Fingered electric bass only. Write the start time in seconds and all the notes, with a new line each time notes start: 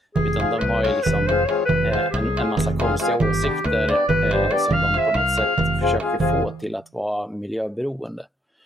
0.17 F1
0.62 C2
1.07 F1
1.69 F1
2.14 C2
2.57 F1
3.21 G1
3.65 D2
4.09 G1
4.70 F1
5.15 C2
5.59 F1
6.20 F1